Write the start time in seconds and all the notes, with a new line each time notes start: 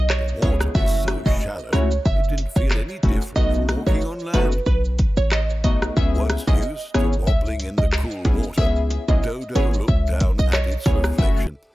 Already playing: B1
0.10 C#5, cross-stick, clap, shaker
0.28 shaker
0.42 C#2 B3 C#4 E4 G#4 C#5, kick, closed hi-hat, shaker
0.61 cross-stick, shaker
0.75 F#1 A3 C#4 E4 F#4 E5, kick, shaker
0.93 shaker
1.08 cross-stick, closed hi-hat, shaker
1.26 E1 A3 C#4 E4 F#4 D#5, kick, shaker
1.40 shaker
1.59 shaker
1.72 C#2 A3 C#4 E4 F#4 C#5, cross-stick, closed hi-hat, shaker
1.91 shaker
2.05 F#1 E5, kick, shaker
2.24 shaker
2.38 closed hi-hat, shaker
2.56 F#1 C#5, kick, shaker
2.71 cross-stick, clap, shaker
2.89 shaker
3.03 E1 A3 C#4 E4 F#4, kick, closed hi-hat, shaker
3.21 shaker
3.36 B1 A3 B3 D#4 F#4 D#5, kick, shaker
3.54 shaker
3.69 cross-stick, closed hi-hat, shaker
3.86 A1 A3 B3 D#4 F#4 C#5, kick, shaker
4.01 shaker
4.19 shaker
4.33 F#1 A3 B3 D#4 F#4 B4, closed hi-hat, shaker
4.52 shaker
4.66 B1 B4, kick, shaker
4.85 shaker
4.99 kick, closed hi-hat, shaker
5.17 A1 C#5, shaker
5.31 D#5, cross-stick, clap, shaker
5.50 shaker
5.64 B1 A3 B3 D#4 F#4 D#5, kick, closed hi-hat, shaker
5.82 cross-stick, shaker
5.96 C#2 B3 C#4 E4 G#4 E5, kick, shaker
6.15 shaker
6.30 cross-stick, closed hi-hat, high bongo, shaker
6.47 B1 B3 C#4 E4 G#4 D#5, kick, high bongo, shaker
6.62 shaker
6.80 shaker
6.94 G#1 B3 C#4 E4 G#4 C#5, cross-stick, closed hi-hat, shaker
7.13 shaker
7.27 C#2 E5, kick, shaker
7.46 shaker
7.60 closed hi-hat, shaker
7.78 C#2 D#5, kick, shaker
7.92 cross-stick, clap, shaker
8.11 shaker
8.25 B1 B3 C#4 E4 G#4, kick, closed hi-hat, high bongo, low bongo, shaker
8.43 shaker
8.57 C#2 B3 C#4 E4 G#4 E5, kick, shaker
8.76 shaker
8.90 closed hi-hat, high bongo, shaker
9.08 B1 B3 C#4 E4 G#4 D#5, kick, high bongo, shaker
9.23 shaker
9.41 shaker
9.55 G#1 B3 C#4 E4 G#4 C#5, closed hi-hat, shaker
9.74 shaker
9.88 C#2 E5, kick, shaker
10.07 shaker
10.20 kick, closed hi-hat, shaker
10.39 B1 D#5, shaker
10.53 C#5, cross-stick, clap, shaker
10.72 shaker
10.86 C#2 B3 C#4 E4 G#4 C#5, kick, closed hi-hat, high bongo, low bongo, shaker
11.04 cross-stick, shaker
11.18 F#1 A3 C#4 E4 F#4 E5, kick, shaker
11.37 shaker